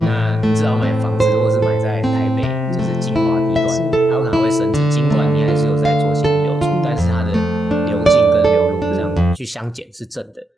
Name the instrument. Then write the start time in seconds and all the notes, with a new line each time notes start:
nylon-string guitar
0.01 A2
0.43 A3
0.83 C4
1.20 C5
1.62 A4
2.04 C4
2.43 C3
2.79 A3
3.16 E4
3.56 E5
3.93 A4
4.33 E4
4.74 D3
5.10 A3
5.48 F4
5.85 F5
6.24 A4
6.61 F4
6.98 F2
7.34 A3
7.71 D4
8.06 D5
8.45 A4
8.82 D4
9.17 F2